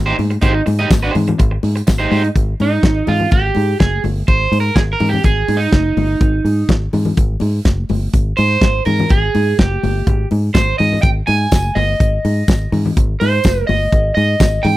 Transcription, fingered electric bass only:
Already playing: G#1
0.19 G#2
0.42 G#1
0.67 G#2
0.91 G#1
1.15 G#2
1.40 G#1
1.63 G#2
1.88 G#1
2.12 G#2
2.36 G#1
2.60 G#2
2.83 G#1
3.08 G#2
3.32 G#1
3.56 G#2
3.81 F#1
4.04 G1
4.28 G#1
4.52 G#2
4.76 G#1
5.00 G#2
5.25 G#1
5.48 G#2
5.73 F#1
5.97 G1
6.21 G#1
6.45 G#2
6.69 G#1
6.93 G#2
7.18 G#1
7.41 G#2
7.65 F#1
7.90 G1
8.14 G#1
8.39 G#2
8.62 G#1
8.86 G#2
9.11 G#1
9.35 G#2
9.59 F#1
9.84 G1
10.07 G#1
10.32 G#2
10.55 G#1
10.80 G#2
11.03 G#1
11.28 G#2
11.52 F#1
11.76 G1
12.00 G#1
12.25 G#2
12.48 G#1
12.72 G#2
12.97 G#1
13.22 G#2
13.45 F#1
13.69 G1
13.93 G#1
14.17 G#2
14.40 G#1
14.65 G#2

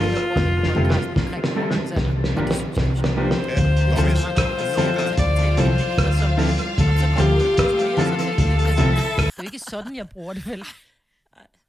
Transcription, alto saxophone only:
Already playing: F4
3.18 C5
4.39 C5
5.19 D5
5.59 C5
6.80 A4
7.20 G4
8.00 A4

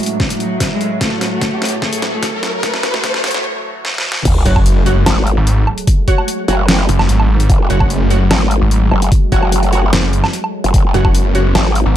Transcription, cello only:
0.40 F#3
0.71 G#3
1.01 A3
1.32 A3
1.82 A3
2.13 A3
2.63 A3
2.94 A3
3.03 A3
3.34 A3

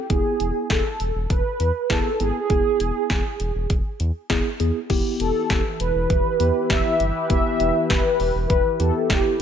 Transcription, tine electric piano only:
0.10 B3 E4 G#4
1.90 B3 E4 G#4
2.20 B3 E4 G#4
2.50 B3 E4 G#4
4.30 B3 E4 G#4
4.60 B3 E4 G#4
4.90 B3 E4 G4
6.40 B3 E4 G4
7.30 B3 E4 G4
8.80 B3 E4 G4

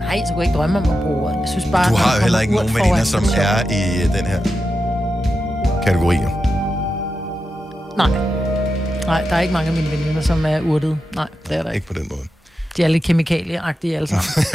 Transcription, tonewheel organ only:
Already playing: D3 G3 A#3 F4
0.85 A3 C4 F#4
3.24 G3 A#3 F4
5.65 D#3 D4 F4
8.05 D3 D#3 A#3 F4

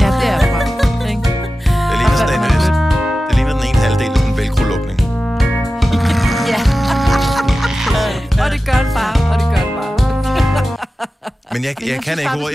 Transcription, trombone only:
0.01 C4
0.43 A#3
1.68 F4
2.51 D#4
3.35 C4
3.76 C4
5.01 A#3
5.83 A#3
6.67 C#4
9.16 A#3
9.57 G#3
9.99 C4
10.24 C4
10.65 A#3

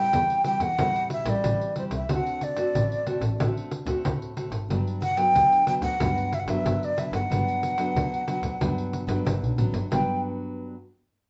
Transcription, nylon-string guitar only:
Already playing: A2 G3 C4 E4
0.14 E3
0.45 G3 C4 E4
0.79 A2 G3 C4 E4
1.26 G3 C4 E4
1.45 E3
1.76 G3 C4 E4
2.11 D3 A3 C4 F#4
2.57 A3 C4 F#4
2.75 A2
3.07 A3 C4 F#4
3.40 D3 A3 C4 F#4
3.87 A3 C4 F#4
4.06 A2
4.36 A3 C4 F#4
4.70 G2 F#3 B3 D4
5.17 F#3 B3 D4
5.35 D3
5.66 F#3 B3 D4
6.00 G2 F#3 B3 D4
6.47 F#3 B3 D4
6.65 D3
6.97 F#3 B3 D4
7.30 G2 F#3 B3 D4
7.77 F#3 B3 D4
7.96 D3
8.28 F#3 B3 D4
8.60 G2 F#3 B3 D4
9.07 F#3 B3 D4
9.26 D3
9.58 F#3 B3 D4
9.91 G2 F#3 B3 D4

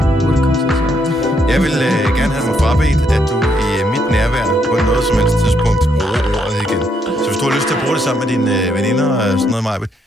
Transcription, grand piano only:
1.20 C4 D4 E4 G4 B4
1.70 C4 D4 E4 G4 B4
2.36 A3 D4 E4
2.42 F4 B4
3.93 A3 D4 E4 F4 B4
4.42 A3 D4 E4 F4 B4
4.61 A3 D4 E4 F4 B4
5.11 A3 D4 E4 F4 B4
6.66 A3 D4 E4 F4 B4
7.16 A3 D4 E4 F4 B4
7.84 C4 D4 E4 G4 B4
9.39 C4 D4 E4 G4 B4

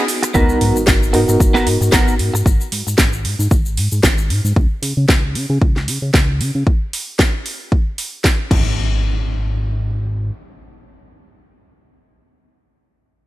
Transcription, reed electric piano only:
Already playing: B3 D#4 F#4 G#4
0.34 B3 D#4 F#4 A#4
1.13 B3 D#4 F#4 A#4

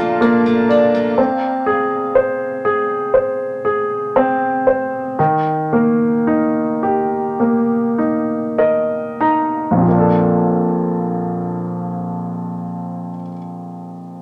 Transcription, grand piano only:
Already playing: F3 F4 D5
0.21 A#3
0.69 D5
1.18 C4
1.66 G#4
2.15 C5
2.65 G#4
3.14 C5
3.65 G#4
4.16 C4
4.67 C5
5.19 D#3
5.73 A#3
6.27 D#4
6.83 G4
7.40 A#3
7.98 D#4
8.58 A#4 D#5
9.21 D#4 A#5
9.71 A#1
9.77 F2
9.82 F3
9.88 A#3
9.94 D4
9.99 A4

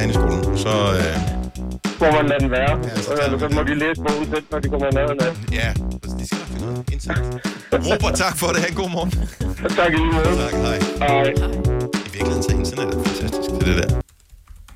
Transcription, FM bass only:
0.02 B1
0.15 A1
0.43 G2
0.71 A2
0.86 A1
1.14 A#1
1.27 B1
1.55 B1
1.99 B1
2.11 B2
2.55 B1
2.67 B2
3.24 E2
3.52 E2
3.96 E2
4.24 D2
4.52 B1
4.64 B1
4.91 B2
5.20 E3
5.48 E2
5.63 A#1
5.76 B1
6.04 B1
6.47 B1
6.60 B2
7.04 B1
7.16 B2
7.73 E2
8.00 E2
8.45 E2
8.72 D2
9.00 B1
9.13 A1
9.41 F#2
9.57 B1
9.84 G#1
9.97 A1
10.12 A#1
10.25 B1
10.52 B1
10.96 B1
11.08 B2
11.52 B1
11.65 B2
12.21 E2
12.49 E2
12.93 E2
13.21 D2
13.48 B1
13.61 B1
13.89 B2

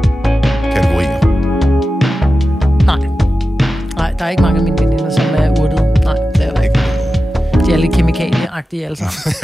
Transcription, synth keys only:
Already playing: A3 B3 C#4 E4 G#4
1.21 F#3 A3 C#4 E4 G#4
4.36 F#3 C#4 D4 E4 A4
7.52 F#3 B3 D#4 E4 G#4

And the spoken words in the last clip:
kategori. Nej. Nej, der er ikke mange af mine veninder, som er urtet. Nej, det er der ikke. Ikke på den måde. De er lidt kemikalieagtige alle sammen.